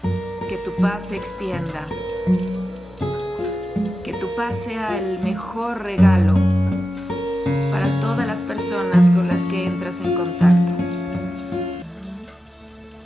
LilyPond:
\new Staff \with { instrumentName = "Steel-string acoustic guitar" } { \time 4/4 \key fis \major \tempo 4 = 81 << { ais'8 ais'4 b'4 ais'4. | gis'8 eis'4 ais'4 eis'4. | r8 cis'4 ais'4 cis'4 ais'8 | r8 cis'4 eis'4 cis'4 eis'8 | } \\ { fis,4 fis4 cis4 fis4 | cis4 gis4 gis,4 gis4 | fis,4 r4 cis4 r4 | eis4 r4 eis4 r4 | } >> }